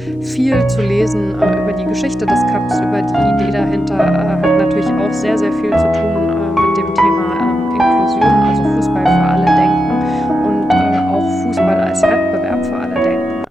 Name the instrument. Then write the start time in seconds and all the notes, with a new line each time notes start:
grand piano
Already playing: B1 F#2 B3 F#4 A#4
0.07 D#4
0.52 B1 C#5
1.00 D#4
1.42 F#3 D#5
1.86 D#4
2.28 B3 G#5
2.71 D#4 F#5
3.14 C#2 F5
3.59 D#4
3.99 F3 D#5
4.44 D#4 C#5
4.86 B3
5.28 D#4
5.72 E2 E5
6.15 E4
6.57 G3 C#6
6.98 E4 B5
7.40 B3
7.80 E4 G5
8.21 C#2 G#5
8.65 D#4
9.06 F3 F#5
9.47 D#4 G#5
9.90 B3
10.30 D#4
10.70 F#2 F#5
11.14 E4
11.57 F#3 E5
12.03 E4 D#5
12.50 B3
12.96 E4 C#5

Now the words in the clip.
viel zu lesen äh, über die Geschichte des Cups, über die Idee dahinter. Äh, hat natürlich auch sehr, sehr viel zu tun mit dem Thema ähm, Inklusion, also Fußball für alle denken und auch Fußball als Wettbewerb für alle denken.